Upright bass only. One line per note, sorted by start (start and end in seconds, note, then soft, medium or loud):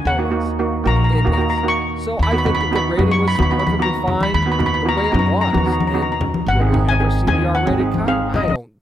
0.05 0.81 D#2 loud
0.86 1.22 A#1 loud
1.27 2.16 D#2 medium
2.19 2.96 D#2 loud
2.99 3.35 F#2 loud
3.40 4.29 D#2 medium
4.34 5.10 D#2 loud
5.14 5.50 F#2 loud
5.55 6.48 D#2 medium
6.47 7.23 G#1 loud
7.27 7.64 D#2 loud
7.68 8.56 G#1 loud